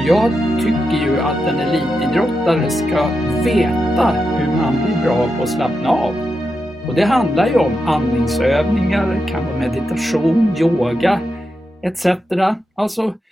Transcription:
Already playing: D#2 D#3 F#3 D#4 A#4 A#5
0.30 D#5 F5
0.74 D#3 F#4 F#5
1.18 F#3 A#4
1.62 A#4 C5
2.09 A#4 D#5
2.55 D#2 D#3 F#3 D#4 G#4 D#5
3.03 F#3 F#4
3.50 A#4 F#5
4.00 D#5
4.53 D#3 G#4 F5
5.07 F#3
5.63 F#4 A#4 D#5
6.22 D#5
6.83 D#2 D#3 A#3 D#4 F#4 A#4 D#5
6.90 F#3
6.97 D#4
7.04 A#4
7.11 D#5

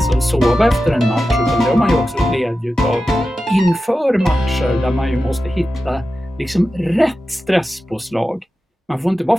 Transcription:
Already playing: A#2 D4 C5
0.01 A#1
0.11 F4, kick
0.41 A#4 D5 D6, snare, low conga, low agogo
0.58 D6
0.71 A#2 F3 D5, kick, snare, low agogo
0.87 A#2, high conga
1.01 F4 D5 E5
1.17 snare, low agogo
1.30 C4 F5 D6, kick
1.45 A#1 D4 D6, snare, high conga
1.59 A#3 A#5, snare, low agogo
1.77 D6, high conga
1.89 A1 A3 C4 F4 F5 A5 C6, kick, snare, high conga, low agogo
2.17 A1 A3 C4 F4 F5 A5 C6, kick, snare, high conga, low agogo
2.78 A1 A3 C4 F4 F5 A5 C6, kick, snare, high conga, low agogo
2.93 G#4
3.08 A1 A3 C4 F4 A4 F5 A5 C6, kick, snare, high conga, low agogo
3.24 C5
3.37 F5
3.47 A5
3.59 A#5
3.67 A5
4.20 C5
4.26 C2 C3 E5, kick, crash, high conga, low agogo
4.33 G5
4.37 G3
4.47 E4
4.57 G4
4.67 C5
5.15 C5
5.21 E5
5.75 cross-stick

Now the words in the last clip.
sig och sova efter en match, utan det har man ju också glädje av inför matcher där man ju måste hitta liksom rätt stresspåslag. Man får inte vara